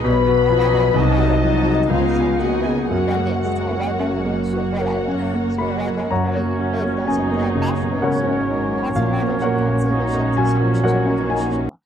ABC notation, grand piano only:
X:1
M:3/4
L:1/16
Q:1/4=63
K:F#
V:1 name="Grand piano"
z12 | z8 z2 b2 | [cfa]4 g4 [Acf]4 | e2 [Acf]4 g2 [Acf]2 g2 |]
V:2 name="Grand piano"
B,,, F, E, F, =C,, _G, E, G, ^C,, B, A, B, | F,, A, G, A, C A, F A C A, F A | F,, A, F A, C A, C, B,, C, C D C | A,, A, F A, C A, F, E, F, C D C |]